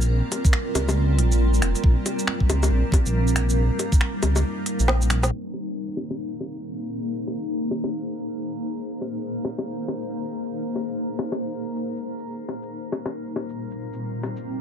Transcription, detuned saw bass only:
0.10 A#1
0.75 C#2
1.19 A#1
1.62 F1
1.84 A#1
2.49 C#2
2.71 A#1
3.06 A#1
3.58 A#1
4.23 C#2
4.80 A#1

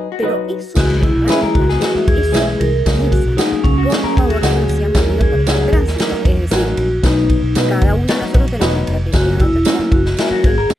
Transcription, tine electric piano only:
0.22 F#3 D#4 B4
0.75 E3 G#3 C#4 G#4
1.26 E3 G#3 C#4 G#4
1.79 E3 G#3 C#4 G#4
2.32 E3 G#3 C#4 G#4
2.86 F#3 A#3 C#4 G#4
3.37 F#3 A#3 C#4 G#4
3.89 F#3 A#3 C#4 G#4
4.42 F#3 A#3 C#4 G#4
4.95 F#3 C#4 D#4 A#4
5.47 F#3 C#4 D#4 G#4
5.99 F#3 C#4 D#4 A#4
6.51 F#3 C#4 D#4 A#4
7.03 F#3 B3 D#4 B4
7.56 F#3 B3 D#4 B4
8.09 F#3 B3 D#4 F#4
8.60 F#3 B3 D#4 B4
9.13 F#3 A#3 C#4 A#4
9.65 F#3 A#3 C#4 A#4
10.19 F#3 A#3 C#4 A#4
10.69 F#3 A#3 C#4 F#4

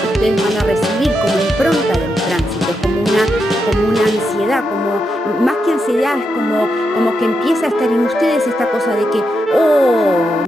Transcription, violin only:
0.03 A4
0.14 G4
0.58 A4
1.04 D5
1.38 D5
1.82 A4
1.93 A#4
2.82 F4
2.89 G4
2.94 F4
3.05 G4
3.28 A#4
3.73 G4

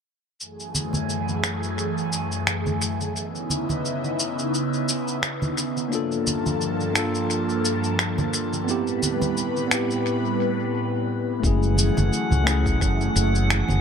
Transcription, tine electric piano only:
5.88 A#3 D4
5.92 F4 A4
6.92 A#3 D4
6.96 F4 A4
8.64 B3 C4
8.69 E4 G4
9.68 B3 C4
9.72 E4 G4
11.40 A3 C#4
11.45 E4 G#4
12.44 A3 C#4
12.48 E4 G#4

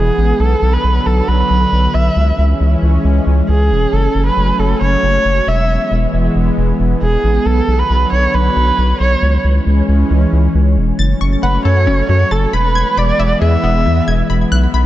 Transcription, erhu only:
Already playing: G#4
0.40 A4
0.73 B4
1.06 A4
1.28 B4
1.94 E5
3.49 G#4
3.93 A4
4.26 B4
4.59 A4
4.81 C#5
5.48 E5
7.02 G#4
7.46 A4
7.79 B4
8.12 C#5
8.34 B4
9.00 C#5
11.43 B4
11.65 C#5
12.09 C#5
12.31 A4
12.53 B4
12.98 D5
13.42 E5

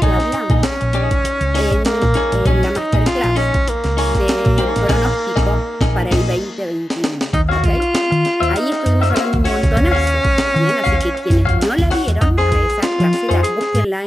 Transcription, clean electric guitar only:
0.02 D#4 G#4 C#5
0.20 muted clean electric guitar stroke
0.34 muted clean electric guitar stroke
0.51 D#4 G#4 D#5
0.81 muted clean electric guitar stroke
0.94 D#4 G#4 D#5
1.11 muted clean electric guitar stroke
1.25 muted clean electric guitar stroke
1.54 D#4 G#4 C#5
1.72 muted clean electric guitar stroke
2.02 muted clean electric guitar stroke
2.15 D#4 G#4 C#5
2.34 muted clean electric guitar stroke
2.46 D#4 G#4 C#5
2.63 muted clean electric guitar stroke
2.77 muted clean electric guitar stroke
2.94 D#4 G#4 D#5
3.23 muted clean electric guitar stroke
3.36 D#4 G#4 D#5
3.53 muted clean electric guitar stroke
3.67 muted clean electric guitar stroke
3.97 D#4 G#4 C#5
4.15 muted clean electric guitar stroke
4.45 muted clean electric guitar stroke
4.58 D#4 G#4 C#5
4.76 muted clean electric guitar stroke
4.89 D#4 G#4 C#5
5.36 D#4 G#4 D#5
5.81 D#4 G#4 D#5
6.11 D#4 G#4 D#5
7.33 muted clean electric guitar stroke
7.49 F#4 C#5 F5
7.62 muted clean electric guitar stroke
7.80 muted clean electric guitar stroke
7.94 muted clean electric guitar stroke
8.11 muted clean electric guitar stroke
8.40 F#4 C#5 F5
8.54 muted clean electric guitar stroke
8.72 muted clean electric guitar stroke
9.02 F#4 C#5 F5
9.14 F#4 C#5 F5
9.32 muted clean electric guitar stroke
9.44 F#4 C#5 F#5
9.62 muted clean electric guitar stroke
9.75 muted clean electric guitar stroke
9.91 F#4 C#5 F5
10.05 muted clean electric guitar stroke
10.24 muted clean electric guitar stroke
10.37 muted clean electric guitar stroke
10.54 muted clean electric guitar stroke
10.84 F#4 C#5 F5
10.97 muted clean electric guitar stroke
11.15 muted clean electric guitar stroke
11.45 F#4 C#5 F5
11.59 muted clean electric guitar stroke
11.91 F#4 C#5 F#5
12.08 muted clean electric guitar stroke
12.21 muted clean electric guitar stroke
12.38 D#4 G#4 C5
12.52 muted clean electric guitar stroke
12.70 muted clean electric guitar stroke
12.82 muted clean electric guitar stroke
12.99 muted clean electric guitar stroke
13.29 D#4 G#4 C5
13.44 muted clean electric guitar stroke
13.60 muted clean electric guitar stroke

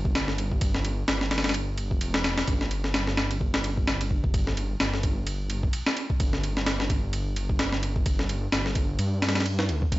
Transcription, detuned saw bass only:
Already playing: G1
1.08 G1
1.91 F1
2.48 G1
4.80 G1
6.20 G1
8.52 G1
8.99 G2
9.69 D2
9.92 G1

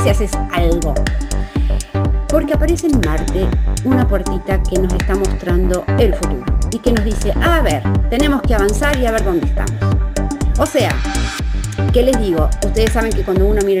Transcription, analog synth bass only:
0.00 G2
0.33 G1
0.57 D1
0.82 G1
0.96 G1
1.31 G1
1.70 G1
1.95 G2
2.29 G1
2.54 D1
2.68 G2
2.93 G1
3.17 D1
3.28 G1
3.42 A#1
3.67 G1
3.91 G2
4.26 G1
4.51 D1
4.76 G1
4.90 G1
5.25 G1
5.64 G1
5.88 G2
6.23 G1
6.48 D1
6.62 G2
6.86 G1
7.11 D1
7.21 G1
7.36 A#1
7.60 G1
7.85 G2
8.20 G1
8.44 D1
8.69 G1
8.83 G1
9.18 G1
9.57 G1
9.82 G2
10.17 G1
10.41 D1
10.55 G2
11.15 A#1
11.54 G1
11.78 G2
12.13 G1
12.38 D1
12.62 G1
12.77 G1
13.11 G1
13.50 G1

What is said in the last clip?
si haces algo? Porque aparece en Marte una puertita que nos está mostrando el futuro y que nos dice, a ver, tenemos que avanzar y a ver dónde estamos. O sea, ¿Qué les digo? Ustedes saben que cuando uno mira